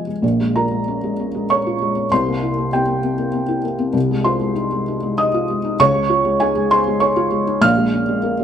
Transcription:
Already playing: C#3 F3 G#3 D#4 F4 D#5 G#5
0.07 G#3
0.22 A#1 A#2
0.40 G#3
0.56 F4 A#4 A#5
0.71 G#3
0.88 C#4
1.03 G#3
1.19 C#4
1.35 G#3
1.50 C#4 C#5 C#6
1.67 F4
1.82 G#3
1.96 C#4
2.12 C2 C3 C5 C6
2.26 A#3
2.42 E4
2.58 A#3
2.73 C4 G4 G5
2.88 A#3
3.03 C4
3.18 A#3
3.33 C4
3.48 E4
3.65 A#3
3.79 C4
3.93 C2 C3
4.11 G#3
4.24 F4 C5 C6
4.41 G#3
4.55 D#4
4.72 G#3
4.88 D#4
5.03 G#3
5.18 D#4 D#5 D#6
5.34 F4
5.50 G#3
5.65 D#4
5.80 C#2 C#3 C#5 C#6
5.95 G#3
6.09 F4
6.25 G#3
6.40 D#4 G#4 G#5
6.55 G#3
6.71 D#4 C5 C6
6.87 G#3
7.00 D#4 C#5 C#6
7.16 F4
7.31 G#3
7.47 D#4
7.61 A#1 A#2 F5 F6
7.77 G#3
7.94 C#4
8.09 G#3
8.23 A#3
8.39 G#3

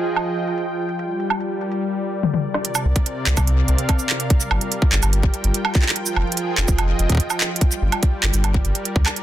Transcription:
Already playing: F3 F4 G#4 D#5 G5
0.06 closed hi-hat
0.16 closed hi-hat, high woodblock
0.37 closed hi-hat
0.47 closed hi-hat
0.58 closed hi-hat
0.89 closed hi-hat
0.99 G3, closed hi-hat
1.20 closed hi-hat
1.30 high woodblock
1.41 A#4, closed hi-hat
1.61 closed hi-hat
1.72 D5, closed hi-hat
2.23 high tom
2.34 high tom
2.54 snare
2.65 C3, closed hi-hat
2.75 cabasa, high woodblock
2.85 C2 C4
2.96 kick, closed hi-hat
3.06 F5, closed hi-hat
3.27 C2, clap
3.37 C2, kick, closed hi-hat, cabasa, high woodblock
3.47 closed hi-hat
3.68 C2, closed hi-hat
3.78 closed hi-hat
3.89 kick, closed hi-hat, high woodblock
3.99 cabasa
4.09 clap
4.20 closed hi-hat
4.30 G3, kick, closed hi-hat
4.37 F4, cabasa
4.51 G1, high woodblock
4.61 closed hi-hat
4.72 closed hi-hat
4.82 kick
4.92 G1, clap
5.03 G1 G5, closed hi-hat, cabasa, high woodblock
5.13 closed hi-hat
5.23 kick
5.34 closed hi-hat
5.44 G1, closed hi-hat
5.54 closed hi-hat
5.65 high woodblock
5.75 kick, clap
5.82 clap
5.89 clap
5.96 F3, closed hi-hat
6.06 cabasa
6.16 F1, high woodblock
6.21 G#4
6.32 closed hi-hat
6.37 closed hi-hat
6.58 F1, clap
6.68 F1 D#5, kick, cabasa
6.79 closed hi-hat, high woodblock
6.99 F1, closed hi-hat
7.10 kick, closed hi-hat
7.12 kick
7.15 kick
7.17 kick, closed hi-hat
7.30 cabasa, high woodblock
7.41 clap
7.56 closed hi-hat
7.61 G3, kick, closed hi-hat
7.72 cabasa
7.82 G1
7.92 D5, closed hi-hat, high woodblock
8.03 kick, closed hi-hat
8.23 G1 A#4, clap
8.34 G1, closed hi-hat, cabasa
8.44 closed hi-hat, high woodblock
8.54 kick
8.65 G1, closed hi-hat
8.75 closed hi-hat
8.85 closed hi-hat
8.96 D2, kick
9.06 clap, high woodblock
9.16 closed hi-hat

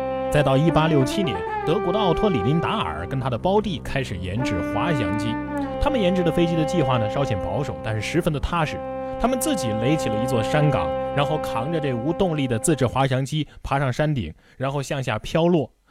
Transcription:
Already playing: C2 C4
0.70 D4
0.87 E4
1.01 D4
1.11 E4
1.24 G4
1.35 A4
1.47 C2 G4
4.38 D4
5.47 C#4
5.66 C4
8.63 C2 C4

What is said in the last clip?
再到1867年，德国的奥托·里林达尔跟他的胞弟开始研制滑翔机。他们研制的飞机的计划呢，稍显保守，但是十分的踏实。他们自己垒起了一座山岗，然后扛着这无动力的自制滑翔机爬上山顶，然后向下飘落。